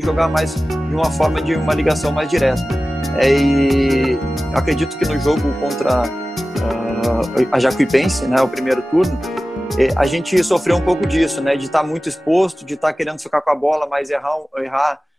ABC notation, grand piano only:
X:1
M:4/4
L:1/16
Q:"Swing 16ths" 1/4=90
K:Ebm
V:1 name="Grand piano"
[E,EGd]6- [E,EGd] [E,EGd]8- [E,EGd] | [E,EGd]6- [E,EGd] [E,EGB]8- [E,EGB] | [A,EGc]6- [A,EGc] [A,EGc]6- [A,EGc] z2 | [B,FA=d]6- [B,FAd] [B,FAB]8- [B,FAB] |
[E,EGd] z [E,EGd]12- [E,EGd]2 |]